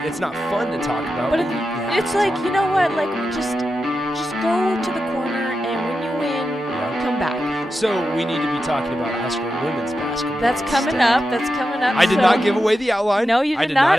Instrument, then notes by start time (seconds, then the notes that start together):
overdriven electric guitar
0.09 E2
0.33 E2
0.79 D3
1.03 E2
1.50 A#2
1.97 E2
2.43 D3
2.90 G2
3.14 A#2
3.37 B2
3.84 D3
4.31 A2
4.79 E2
5.26 A#2
5.73 E2
6.20 D3
6.67 E2
6.91 B2
7.39 D3
7.63 E2
7.87 E2
8.33 D3
8.57 E2
9.04 A#2
9.51 E2
9.98 D3
10.45 G2
10.69 A#2
10.92 B2
11.39 D3
11.86 A2
12.33 E2 B2 E3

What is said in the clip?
It's not fun to talk about, but, but it- you have it's like you know what it. like just just go to the corner and when you win Yeah. come back So we need to be talking about Husker women's basketball. that's coming up that's coming up I did so, not give away the outline. No, you did, I did did not.